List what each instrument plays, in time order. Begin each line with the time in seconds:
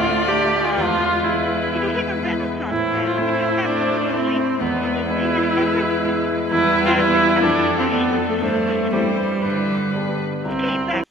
Already playing: grand piano D2, cello A3, viola F4, violin D5
0.28 grand piano A3 D4 A4, viola G4
0.64 viola F4
0.76 grand piano E2, cello G#3, viola F4, violin B4
1.24 grand piano G#3 B3 E4, viola E4
1.74 grand piano G#3 B3 E4
2.23 grand piano G#3 B3 E4
2.70 grand piano A2, cello A3, viola E4, violin C5
3.06 viola F4
3.18 grand piano A3 C4 E4, viola E4
3.66 grand piano A3 C4 E4, viola D4
4.13 grand piano A3 C4 E4, viola C4
4.60 grand piano E2, cello G#3, viola B3, violin B4
5.10 grand piano G#3 B3 E4, viola E4
5.58 grand piano G#3 B3 E4
6.04 grand piano G#3 B3 E4
6.51 grand piano E2, cello G3, viola E4, violin B4
6.86 viola F4
6.97 cello G3, grand piano G3 B3 E4, viola E4, violin B4
7.43 grand piano F2, cello F3, viola D4, violin A4
7.79 viola C4
7.91 grand piano A3 D4 A4, viola B3
8.29 viola A3
8.41 grand piano G2, cello E3, viola A3, violin C5
8.93 cello E3, viola G3, grand piano C4 E4 G4, violin C5
9.44 grand piano G2, cello D3, violin B4
9.94 grand piano B3 D4 G4
10.45 grand piano C2, viola C4
10.68 grand piano C4
10.93 cello E3, grand piano E4, violin C5